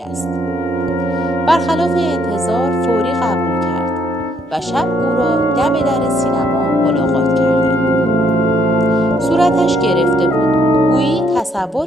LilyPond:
<<
  \new Staff \with { instrumentName = "Trumpet" } { \time 4/4 \key bes \minor \tempo 4 = 106 bes'1 | a'2.~ a'8 r8 | f''2 e''2 | f''2 f''2 |
f''2 ees''4. r8 | }
  \new Staff \with { instrumentName = "Flugelhorn" } { \time 4/4 \key bes \minor f'1~ | f'2 ees'4. r8 | des''2 c''2 | c''2 c''2 |
bes'2 a'4. r8 | }
  \new Staff \with { instrumentName = "French horn" } { \time 4/4 \key bes \minor des'1 | c'2.~ c'8 r8 | bes4 ees'8 des'8 c'4. d'8 | c'4. c'8 a2 |
des'4 ges'8 f'8 ees'4. f'8 | }
  \new Staff \with { instrumentName = "Trombone" } { \clef bass \time 4/4 \key bes \minor f1~ | f2.~ f8 r8 | f2 g2 | f2 f2 |
f4 ges4 a4 g8 r8 | }
  \new Staff \with { instrumentName = "Tuba" } { \clef bass \time 4/4 \key bes \minor f,1~ | f,2.~ f,8 r8 | bes,,2 bes,,2 | a,,1 |
bes,,4 des,4 c,4. r8 | }
>>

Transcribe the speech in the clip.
است. برخلاف انتظار فوری قبول کرد و شب او را دم در سینما ملاقات کردم. صورتش گرفته بود گویی تصور